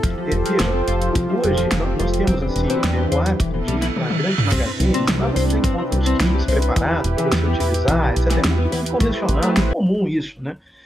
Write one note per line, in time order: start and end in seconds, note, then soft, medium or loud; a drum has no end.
0.00 0.15 F1 loud
0.00 2.25 F3 medium
0.00 0.14 F3 medium
0.00 2.25 F4 medium
0.00 3.36 G4 medium
0.00 2.24 A4 medium
0.00 2.25 C5 medium
0.00 kick loud
0.00 closed hi-hat medium
0.18 0.22 F3 medium
0.32 0.43 F1 loud
0.32 closed hi-hat medium
0.46 0.56 F3 loud
0.46 closed hi-hat medium
0.60 0.82 F1 medium
0.60 snare loud
0.60 closed hi-hat medium
0.74 0.81 C4 medium
0.88 1.10 F1 medium
0.88 0.95 F4 medium
0.88 closed hi-hat medium
1.02 closed hi-hat medium
1.15 1.27 C2 medium
1.15 1.26 F3 medium
1.15 kick loud
1.15 closed hi-hat medium
1.30 1.34 F3 medium
1.44 1.66 F1 loud
1.44 closed hi-hat medium
1.58 1.68 F3 loud
1.58 closed hi-hat medium
1.71 1.94 F1 loud
1.71 snare loud
1.71 closed hi-hat medium
1.86 1.93 C4 medium
2.00 2.22 F1 medium
2.00 2.07 F4 medium
2.00 closed hi-hat medium
2.14 closed hi-hat medium
2.27 2.50 E1 loud
2.27 3.39 E3 medium
2.27 3.39 C4 medium
2.27 2.38 C4 medium
2.27 3.39 D4 medium
2.27 3.39 B4 medium
2.27 kick loud
2.27 closed hi-hat medium
2.42 2.46 C4 medium
2.56 2.67 E1 medium
2.56 closed hi-hat medium
2.70 2.80 C4 loud
2.70 closed hi-hat medium
2.84 3.06 E2 medium
2.84 snare loud
2.84 closed hi-hat medium
2.98 3.05 G4 medium
3.12 3.34 E2 medium
3.12 3.19 C5 medium
3.12 closed hi-hat medium
3.26 closed hi-hat medium
3.39 3.62 E1 loud
3.39 3.50 E3 medium
3.39 3.95 B3 medium
3.39 3.95 E4 medium
3.39 3.95 A4 medium
3.39 kick loud
3.39 closed hi-hat medium
3.39 reverse cymbal medium
3.54 3.58 E3 medium
3.68 3.90 B1 medium
3.68 3.75 G3 loud
3.68 closed hi-hat medium
3.82 3.86 E4 loud
3.82 snare soft
3.82 closed hi-hat medium
3.96 high tom medium
4.10 high tom medium
4.38 mid tom medium
4.52 4.63 C2 loud
4.52 6.74 C3 medium
4.52 6.74 C4 medium
4.52 4.62 C4 medium
4.52 6.74 D4 medium
4.52 8.96 E4 medium
4.52 8.96 B4 medium
4.52 kick loud
4.52 closed hi-hat loud
4.52 crash loud
4.66 4.70 C4 medium
4.80 4.91 C2 loud
4.80 closed hi-hat medium
4.94 5.05 C4 loud
4.94 closed hi-hat medium
5.08 5.31 C2 medium
5.08 snare loud
5.08 closed hi-hat loud
5.22 5.29 G4 medium
5.36 5.59 C2 medium
5.36 5.43 C5 medium
5.36 open hi-hat medium
5.50 closed hi-hat medium
5.64 5.75 G1 medium
5.64 5.75 C4 medium
5.64 kick loud
5.64 closed hi-hat medium
5.78 5.82 C4 medium
5.92 6.15 C2 medium
5.92 closed hi-hat medium
6.06 6.17 C4 loud
6.06 closed hi-hat medium
6.20 6.43 C2 loud
6.20 snare loud
6.20 closed hi-hat loud
6.34 6.41 G4 medium
6.48 6.71 C2 medium
6.48 6.55 C5 medium
6.48 open hi-hat medium
6.62 closed hi-hat medium
6.76 6.99 E1 loud
6.76 6.87 E3 medium
6.76 8.98 G4 medium
6.76 kick loud
6.76 closed hi-hat loud
6.90 6.95 E3 medium
7.04 7.16 E1 medium
7.04 closed hi-hat medium
7.18 7.29 E3 loud
7.18 closed hi-hat medium
7.32 7.55 E2 medium
7.32 snare loud
7.32 closed hi-hat loud
7.46 7.53 B3 medium
7.60 7.83 E2 medium
7.60 7.67 E4 medium
7.60 open hi-hat medium
7.74 closed hi-hat medium
7.88 8.11 B1 loud
7.88 7.99 E3 medium
7.88 kick loud
7.88 closed hi-hat loud
8.02 8.07 E3 medium
8.16 8.39 B1 medium
8.16 closed hi-hat medium
8.30 8.41 E3 loud
8.30 snare soft
8.30 closed hi-hat medium
8.44 8.67 E2 medium
8.44 snare loud
8.44 closed hi-hat loud
8.58 8.65 B3 medium
8.72 8.95 E2 medium
8.72 8.79 E4 medium
8.72 open hi-hat medium
8.86 closed hi-hat medium
9.00 9.12 A1 loud
9.00 9.73 A3 medium
9.00 9.11 A3 medium
9.00 9.73 E4 medium
9.00 9.73 G4 medium
9.00 9.73 B4 medium
9.00 9.73 C5 medium
9.00 kick loud
9.00 closed hi-hat loud
9.14 9.19 A3 medium
9.28 9.40 A1 loud
9.28 closed hi-hat medium
9.43 9.53 A3 loud
9.43 closed hi-hat medium
9.57 9.73 A1 medium
9.57 snare loud
9.57 closed hi-hat medium